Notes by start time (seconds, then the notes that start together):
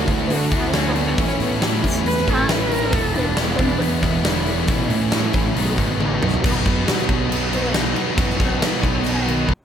Already playing: D3 A3 D4 F#4
0.08 D2 E4, kick, open hi-hat
0.29 D3 F#4, open hi-hat
0.51 D2 A3 D4 E4 F#4, kick, open hi-hat
0.73 D3 A3 C#4 D4 F#4, snare, open hi-hat
0.95 A3 B3 D4 F#4, open hi-hat
1.17 A1 A2 E3 A3 C#4 E4, kick, open hi-hat
1.39 A2 A3 B3 C#4 E4, open hi-hat
1.60 A2 E3 A3 C#4 E4, snare, open hi-hat
1.65 A3
1.84 E2, kick, open hi-hat
2.06 B4, open hi-hat
2.17 snare
2.26 A1 A3 C#4 E4 A4, kick, open hi-hat
2.47 A2 E3 A3 C#4 E4 B4, snare, open hi-hat
2.69 A3 C#4 E4 A#4, open hi-hat
2.92 E1 E3 G#3 B3 E4 A4, kick, open hi-hat
3.13 G#3 B3 D4 E4, open hi-hat
3.35 E3 G#3 B3 E4, snare, open hi-hat
3.59 E1 D4, kick, open hi-hat
3.80 E2 B3, open hi-hat
4.02 E1 E3 G#3 B3 E4, kick, open hi-hat
4.24 D3 E3 G#3 B3 E4, snare, open hi-hat
4.45 G#3 B3 E4, open hi-hat
4.50 E3
4.67 A1 A2 E3 A3 C#4 E4, kick, open hi-hat
4.72 B2
4.88 A2 A3 C#4 E4, open hi-hat
4.95 A2
5.11 A2 E3 A3 C#4 E4, snare, open hi-hat
5.33 A1, kick, open hi-hat
5.55 B1 B2 D#3 F#3 B3 D#4, open hi-hat
5.77 G#1 F#3 B3 D#4, kick, open hi-hat
5.99 A1 B2 D#3 F#3 B3 D#4, high tom
6.21 B1 B3 D#4, mid tom
6.25 F#3
6.34 floor tom
6.44 B1 B2 F#3 B3 D#4, kick, crash
6.66 F#2 B2 F#3 B3 D#4, kick, crash
6.87 B2 F#3 B3 D#4, snare, crash
7.08 B1 B2 F#3 B3 D#4, kick, crash
7.30 B2 F#3 B3 D#4, crash
7.51 B2 F#3 B3 D#4, crash
7.74 B2 F#3 B3 D#4, snare, crash
7.94 B2 F#3 B3 D#4, crash
8.15 F#2 B2 F#3 B3 D#4, kick, crash
8.30 snare
8.36 B1 B2 F#3 B3 D#4, kick
8.41 crash
8.57 B2 F#3 B3 D#4
8.62 snare, crash
8.80 B1 B2 F#3 B3 D#4, kick
8.84 crash
9.01 B2 F#3 B3 D#4
9.06 crash
9.23 B2 D#3 F#3 B3 D#4
9.28 crash
9.46 B1 B2 F#3 B3 D#4, kick